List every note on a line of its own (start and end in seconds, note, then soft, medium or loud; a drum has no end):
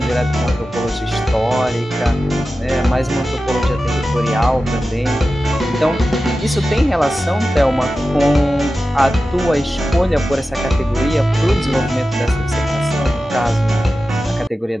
0.00 0.12 A4 loud
0.09 0.43 D2 loud
0.09 0.35 F#4 loud
0.09 closed hi-hat medium
0.33 0.44 F#3 medium
0.33 0.45 A3 medium
0.33 0.44 D4 loud
0.33 0.45 E4 loud
0.33 0.45 F#4 medium
0.33 closed hi-hat loud
0.43 0.51 C#4 medium
0.48 0.82 B1 loud
0.48 0.90 D4 medium
0.48 kick loud
0.48 cross-stick loud
0.48 closed hi-hat medium
0.72 0.84 F#3 medium
0.72 0.84 A3 medium
0.72 0.84 D4 medium
0.72 0.84 F#4 medium
0.72 closed hi-hat loud
0.87 1.22 A1 loud
0.87 1.11 F#4 medium
0.87 muted clean electric guitar stroke soft
0.87 closed hi-hat medium
1.11 1.22 F#3 medium
1.11 1.23 A3 medium
1.11 1.23 D4 medium
1.11 1.23 F#4 medium
1.11 1.29 G4 loud
1.11 closed hi-hat medium
1.27 1.61 A1 medium
1.27 2.30 A4 medium
1.27 kick loud
1.27 cross-stick loud
1.27 closed hi-hat medium
1.51 1.62 F#3 loud
1.51 1.62 A3 loud
1.51 1.62 D4 loud
1.51 1.62 F#4 medium
1.51 closed hi-hat loud
1.67 2.00 A#1 loud
1.67 closed hi-hat medium
1.90 2.01 F3 medium
1.90 2.02 A#3 medium
1.90 2.02 D4 medium
1.90 2.02 F4 medium
1.90 closed hi-hat loud
2.06 2.39 G1 loud
2.06 kick loud
2.06 cross-stick loud
2.06 closed hi-hat medium
2.30 2.41 F3 medium
2.30 2.41 A#3 medium
2.30 2.41 D4 medium
2.30 2.42 F4 medium
2.30 closed hi-hat loud
2.45 2.79 F1 loud
2.45 muted clean electric guitar stroke soft
2.45 closed hi-hat medium
2.68 2.80 F3 medium
2.68 2.81 A#3 medium
2.68 2.81 D4 medium
2.68 2.81 F4 loud
2.68 2.86 G4 medium
2.68 closed hi-hat medium
2.84 3.18 A#1 medium
2.84 3.12 F4 medium
2.84 kick loud
2.84 cross-stick loud
2.84 closed hi-hat medium
3.09 3.20 F3 medium
3.09 3.20 A#3 loud
3.09 3.20 D4 loud
3.09 3.20 F4 loud
3.09 3.25 G4 medium
3.09 closed hi-hat loud
3.24 3.58 B1 loud
3.24 3.40 A4 loud
3.24 closed hi-hat medium
3.39 3.53 G4 loud
3.48 3.59 F#3 medium
3.48 3.59 B3 medium
3.48 3.59 D4 loud
3.48 3.59 F#4 medium
3.48 closed hi-hat loud
3.52 3.67 B4 loud
3.63 3.97 C#2 loud
3.63 3.78 C#5 loud
3.63 kick loud
3.63 cross-stick loud
3.63 closed hi-hat medium
3.78 3.93 D5 loud
3.87 3.98 F#3 medium
3.87 3.98 B3 medium
3.87 3.99 D4 medium
3.87 3.99 F#4 medium
3.87 closed hi-hat loud
3.91 4.02 A4 loud
4.03 4.36 D2 loud
4.03 4.15 B4 loud
4.03 muted clean electric guitar stroke soft
4.03 closed hi-hat medium
4.16 4.52 D5 loud
4.26 4.37 F#3 medium
4.26 4.38 B3 medium
4.26 4.38 D4 loud
4.26 4.38 F#4 loud
4.26 closed hi-hat medium
4.42 4.76 F#1 loud
4.42 kick loud
4.42 cross-stick loud
4.42 closed hi-hat medium
4.66 4.77 F#3 medium
4.66 4.77 B3 loud
4.66 4.77 D4 loud
4.66 4.77 F#4 loud
4.66 closed hi-hat loud
4.81 5.15 A1 loud
4.81 closed hi-hat medium
5.05 5.16 A3 medium
5.05 5.16 C#4 loud
5.05 5.17 E4 loud
5.05 5.14 F#4 loud
5.05 5.17 A4 loud
5.05 closed hi-hat loud
5.12 5.23 G4 medium
5.21 5.54 C#2 loud
5.21 5.52 A4 medium
5.21 kick loud
5.21 cross-stick loud
5.21 closed hi-hat medium
5.44 5.55 A3 medium
5.44 5.55 C#4 medium
5.44 5.56 E4 loud
5.44 5.56 A4 medium
5.44 closed hi-hat loud
5.53 5.62 C#5 loud
5.60 5.80 A1 loud
5.60 5.95 B4 loud
5.60 muted clean electric guitar stroke soft
5.60 snare medium
5.73 snare medium
5.84 5.97 B1 medium
5.84 5.95 A3 medium
5.84 5.95 C#4 medium
5.84 5.95 E4 medium
5.84 5.95 A4 loud
5.93 6.02 A4 medium
6.00 6.33 C#2 medium
6.00 6.39 F#4 medium
6.00 kick loud
6.00 snare medium
6.13 snare loud
6.24 6.34 A3 medium
6.24 6.34 C#4 medium
6.24 6.35 E4 medium
6.24 6.35 A4 loud
6.24 snare loud
6.39 6.72 D2 loud
6.39 crash loud
6.62 6.73 A3 medium
6.62 6.74 D4 medium
6.62 6.74 F#4 medium
6.62 6.74 A4 medium
6.62 closed hi-hat loud
6.77 7.11 E2 loud
6.77 kick loud
6.77 cross-stick loud
6.77 closed hi-hat medium
7.02 7.13 A3 medium
7.02 7.13 D4 medium
7.02 7.13 F#4 medium
7.02 7.19 G4 loud
7.02 7.13 A4 medium
7.02 closed hi-hat loud
7.17 7.51 F#2 loud
7.17 7.59 F#4 loud
7.17 muted clean electric guitar stroke soft
7.17 closed hi-hat medium
7.40 7.52 A3 medium
7.40 7.52 D4 medium
7.40 7.53 F#4 medium
7.40 7.53 A4 loud
7.40 closed hi-hat medium
7.56 7.90 F#1 medium
7.56 7.97 E4 loud
7.56 kick loud
7.56 cross-stick loud
7.56 closed hi-hat medium
7.81 7.91 A3 loud
7.81 7.92 D4 medium
7.81 7.92 F#4 loud
7.81 7.92 A4 loud
7.81 closed hi-hat loud
7.95 8.30 G1 loud
7.95 8.37 D4 loud
7.95 closed hi-hat medium
8.19 8.30 G3 medium
8.19 8.31 B3 medium
8.19 8.31 D4 loud
8.19 8.31 G4 loud
8.19 closed hi-hat loud
8.35 8.69 B1 loud
8.35 8.75 C#4 medium
8.35 kick loud
8.35 cross-stick loud
8.35 closed hi-hat medium
8.59 8.70 G3 medium
8.59 8.70 B3 medium
8.59 8.70 D4 medium
8.59 8.71 G4 medium
8.59 closed hi-hat loud
8.74 8.95 G1 loud
8.74 8.98 B3 medium
8.74 muted clean electric guitar stroke medium
8.74 closed hi-hat medium
8.98 9.12 F#1 medium
8.98 9.09 G3 medium
8.98 9.16 A3 medium
8.98 9.09 B3 medium
8.98 9.09 D4 loud
8.98 9.09 G4 loud
8.98 closed hi-hat medium
9.14 9.47 D#1 medium
9.14 9.49 B3 medium
9.14 kick loud
9.14 cross-stick loud
9.14 closed hi-hat medium
9.38 9.49 G3 medium
9.38 9.49 B3 medium
9.38 9.49 D4 medium
9.38 9.49 G4 medium
9.38 closed hi-hat loud
9.48 9.55 C4 medium
9.53 9.87 E1 loud
9.53 9.96 C#4 medium
9.53 closed hi-hat medium
9.78 9.88 G3 medium
9.78 9.89 B3 medium
9.78 9.89 E4 loud
9.78 9.89 G4 medium
9.78 closed hi-hat loud
9.92 10.26 F#1 loud
9.92 10.17 B3 medium
9.92 kick loud
9.92 cross-stick loud
9.92 closed hi-hat medium
10.16 10.28 G3 medium
10.16 10.27 B3 medium
10.16 10.28 E4 medium
10.16 10.28 G4 medium
10.16 closed hi-hat loud
10.31 10.65 E1 loud
10.31 muted clean electric guitar stroke soft
10.31 closed hi-hat medium
10.55 10.67 G3 medium
10.55 10.67 B3 medium
10.55 10.96 D4 loud
10.55 10.67 E4 loud
10.55 10.67 G4 loud
10.55 closed hi-hat medium
10.70 11.04 F#1 loud
10.70 kick loud
10.70 cross-stick loud
10.70 closed hi-hat medium
10.94 11.06 G3 loud
10.94 11.06 B3 loud
10.94 11.36 E4 loud
10.94 11.06 E4 loud
10.94 11.06 G4 loud
10.94 closed hi-hat loud
11.10 11.44 A1 loud
11.10 closed hi-hat medium
11.34 11.45 A3 medium
11.34 11.45 C#4 medium
11.34 11.46 E4 loud
11.34 11.75 A4 loud
11.34 11.46 A4 loud
11.34 closed hi-hat loud
11.49 11.83 G1 loud
11.49 kick loud
11.49 cross-stick loud
11.49 closed hi-hat medium
11.73 11.84 A3 medium
11.73 11.84 C#4 medium
11.73 11.85 E4 medium
11.73 11.89 F#4 loud
11.73 11.85 A4 medium
11.73 closed hi-hat loud
11.88 12.22 A1 medium
11.88 12.11 E4 medium
11.88 muted clean electric guitar stroke soft
11.88 closed hi-hat medium
12.11 12.23 A3 medium
12.11 12.23 C#4 medium
12.11 12.24 E4 loud
12.11 12.24 A4 loud
12.11 closed hi-hat medium
12.27 12.61 C#2 medium
12.27 12.53 F#4 medium
12.27 kick loud
12.27 cross-stick loud
12.27 closed hi-hat medium
12.51 12.62 A3 medium
12.51 12.63 C#4 medium
12.51 12.93 E4 loud
12.51 12.63 E4 medium
12.51 12.63 A4 loud
12.51 closed hi-hat loud
12.67 13.00 D2 loud
12.67 closed hi-hat medium
12.90 13.02 F#3 medium
12.90 13.02 A3 loud
12.90 13.02 D4 loud
12.90 13.32 D4 loud
12.90 13.02 F#4 loud
12.90 closed hi-hat loud
13.06 13.40 B1 loud
13.06 kick loud
13.06 cross-stick loud
13.06 closed hi-hat medium
13.30 13.41 F#3 medium
13.30 13.41 A3 medium
13.30 14.12 C#4 loud
13.30 13.41 D4 medium
13.30 13.41 F#4 medium
13.30 closed hi-hat loud
13.45 13.79 A1 loud
13.45 muted clean electric guitar stroke soft
13.45 closed hi-hat medium
13.68 13.80 F#3 medium
13.68 13.80 A3 loud
13.68 13.80 D4 medium
13.68 13.80 F#4 loud
13.68 closed hi-hat medium
13.85 14.18 A1 loud
13.85 kick loud
13.85 cross-stick loud
13.85 closed hi-hat medium
14.09 14.20 F#3 loud
14.09 14.20 A3 medium
14.09 14.27 B3 medium
14.09 14.20 D4 loud
14.09 14.20 F#4 loud
14.09 open hi-hat medium
14.24 14.47 A#1 loud
14.24 14.47 D4 loud
14.24 closed hi-hat medium